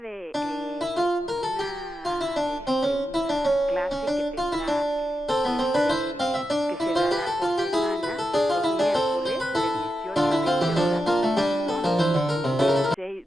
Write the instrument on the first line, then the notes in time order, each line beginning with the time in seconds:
harpsichord
0.34 D4
0.81 E4
0.97 F4
1.28 A#4
1.43 A4
1.59 G4
2.05 F4
2.21 E4
2.36 D4
2.67 C4
2.83 C#4
3.14 E4
3.29 D4
3.45 C#4
3.91 C#4
4.07 D4
4.38 F4
4.52 E4
4.68 D4
5.29 C4 A4
5.45 B3
5.59 C4
5.74 D4 B4
5.89 E4 C5
6.19 C4 F5
6.34 E5
6.50 D4 D5
6.80 E4
6.95 F4 C5
7.11 G4 B4
7.27 A4
7.42 F4
7.58 G4
7.73 E4 G#4
8.03 B4
8.19 A4
8.34 D4 G#4
8.50 F4
8.64 E4
8.79 D4 G#4
8.94 C4 A4
9.25 C5
9.40 B4
9.55 E4 A4
10.16 D3 D4 F4
10.31 E4
10.46 C4 F4
10.61 E3 G4
10.76 F3 D4 A4
11.06 A#3 F4
11.23 A3
11.37 G3 D4 G4
11.68 A4
11.84 F3 A#4
11.99 E3 C5
12.14 D3
12.29 A#4
12.44 C3
12.59 C#3 E4 A4
12.68 A#4
12.76 A4
12.84 A#4
12.91 E3